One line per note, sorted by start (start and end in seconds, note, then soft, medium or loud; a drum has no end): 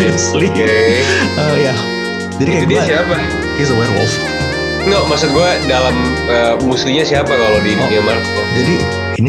0.00 2.82 F#2 medium
0.00 0.38 F#3 medium
0.00 0.39 A#3 medium
0.00 0.40 F4 medium
0.00 2.82 F4 medium
0.00 0.68 G#4 loud
0.00 2.82 G#4 medium
0.00 0.34 A#4 medium
0.00 2.82 A#4 medium
0.00 0.37 A#4 medium
0.00 2.88 C#5 medium
0.00 open hi-hat soft
0.00 shaker soft
0.12 open hi-hat soft
0.12 shaker soft
0.38 0.63 F#3 medium
0.38 0.63 A#3 medium
0.38 0.64 F4 medium
0.38 0.65 A#4 medium
0.38 shaker medium
0.55 open hi-hat soft
0.55 shaker soft
0.65 1.05 F#3 medium
0.65 1.06 A#3 medium
0.65 1.06 F4 medium
0.65 1.07 G#4 medium
0.65 1.23 C#5 loud
0.65 open hi-hat soft
0.65 shaker soft
0.94 shaker medium
1.06 2.00 F#3 medium
1.06 2.01 A#3 medium
1.06 open hi-hat soft
1.06 shaker soft
1.10 2.02 F4 medium
1.10 2.03 G#4 medium
1.21 1.50 C5 medium
1.21 open hi-hat soft
1.21 shaker soft
1.49 2.31 A#4 medium
1.49 shaker medium
1.65 open hi-hat soft
1.65 shaker soft
1.77 open hi-hat soft
1.77 shaker soft
2.05 shaker medium
2.20 open hi-hat soft
2.20 shaker soft
2.32 open hi-hat soft
2.32 shaker soft
2.45 2.82 F#3 medium
2.45 2.83 A#3 medium
2.45 2.83 F4 medium
2.45 2.84 A#4 medium
2.60 shaker medium
2.75 open hi-hat soft
2.75 shaker soft
2.85 7.22 D#2 medium
2.85 3.25 F3 medium
2.85 3.26 D4 medium
2.85 3.26 D#4 medium
2.85 7.22 F4 medium
2.85 7.22 G4 medium
2.85 3.17 G4 medium
2.85 3.27 G4 medium
2.85 open hi-hat soft
2.85 shaker soft
3.13 3.45 G#4 medium
3.13 high conga medium
3.13 low conga medium
3.13 shaker medium
3.26 4.20 F3 medium
3.26 4.21 D4 medium
3.30 4.22 D#4 medium
3.30 4.23 G4 medium
3.30 open hi-hat soft
3.30 shaker soft
3.42 3.97 A#4 medium
3.42 open hi-hat soft
3.42 shaker soft
3.69 high conga medium
3.69 shaker medium
3.85 open hi-hat soft
3.85 shaker soft
3.97 4.28 D5 medium
3.97 open hi-hat soft
3.97 shaker soft
4.22 4.35 F3 medium
4.22 4.36 D4 medium
4.22 4.36 D#4 medium
4.22 4.37 C5 medium
4.22 shaker medium
4.27 4.54 C5 medium
4.39 4.76 F3 medium
4.39 4.76 D4 medium
4.39 4.77 D#4 medium
4.39 4.77 A#4 medium
4.39 open hi-hat soft
4.39 low conga medium
4.39 shaker soft
4.52 4.82 D5 medium
4.52 open hi-hat soft
4.52 shaker soft
4.77 5.03 F3 medium
4.77 5.03 D4 medium
4.77 5.04 D#4 medium
4.77 5.04 A#4 medium
4.77 5.66 F5 loud
4.77 shaker medium
4.95 open hi-hat soft
4.95 low conga medium
4.95 shaker soft
5.06 5.46 F3 medium
5.06 5.46 D4 medium
5.06 5.47 D#4 medium
5.06 5.47 G4 medium
5.06 open hi-hat soft
5.06 shaker soft
5.35 high conga medium
5.35 low conga medium
5.35 shaker medium
5.47 6.40 F3 medium
5.47 6.41 D4 medium
5.47 open hi-hat soft
5.47 shaker soft
5.51 6.42 D#4 medium
5.51 6.43 G4 medium
5.62 5.92 D#5 medium
5.62 open hi-hat soft
5.62 shaker soft
5.90 6.45 A#4 medium
5.90 high conga medium
5.90 shaker medium
6.05 open hi-hat soft
6.05 shaker soft
6.17 open hi-hat soft
6.17 shaker soft
6.43 6.56 F3 medium
6.43 6.56 D4 medium
6.43 6.57 D#4 medium
6.43 6.57 C5 loud
6.43 shaker medium
6.59 6.96 F3 medium
6.59 6.96 D4 medium
6.59 6.97 D#4 medium
6.59 6.97 A#4 medium
6.59 open hi-hat soft
6.59 low conga medium
6.59 shaker soft
6.71 open hi-hat soft
6.71 shaker soft
6.98 7.23 F3 medium
6.98 7.24 D4 medium
6.98 7.25 D#4 medium
6.98 7.25 A#4 medium
6.98 shaker medium
7.14 open hi-hat soft
7.14 low conga medium
7.14 shaker soft
7.25 9.16 F#2 medium
7.25 7.65 F#3 medium
7.25 7.66 A#3 medium
7.25 9.16 F4 medium
7.25 7.67 F4 medium
7.25 9.16 G#4 medium
7.25 7.67 G#4 loud
7.25 9.16 A#4 medium
7.25 7.85 C#5 loud
7.25 open hi-hat soft
7.25 shaker soft
7.54 high conga medium
7.54 low conga medium
7.54 shaker medium
7.66 8.60 F#3 medium
7.66 8.61 A#3 medium
7.66 open hi-hat soft
7.70 8.62 F4 medium
7.70 8.63 G#4 medium
7.70 shaker soft
7.81 8.12 C5 medium
7.81 open hi-hat soft
7.81 shaker soft
8.09 9.16 A#4 medium
8.09 high conga medium
8.09 shaker medium
8.24 open hi-hat medium
8.24 shaker soft
8.36 open hi-hat soft
8.36 shaker soft
8.62 8.75 F#3 medium
8.62 8.76 A#3 medium
8.62 8.77 F4 medium
8.62 8.77 C#5 loud
8.62 shaker medium
8.77 9.15 F#3 medium
8.77 9.15 A#3 medium
8.77 9.16 F4 medium
8.77 9.16 A#4 medium
8.77 open hi-hat soft
8.77 low conga medium
8.77 shaker soft
8.92 open hi-hat soft
8.92 shaker soft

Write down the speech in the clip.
obviously. Oke. Eh, ya, jadi kayak Itu dia siapa? he's a werewolf. No, maksud gue dalam eh, musuhnya siapa kalau di Oh. dunia Marvel? Jadi ini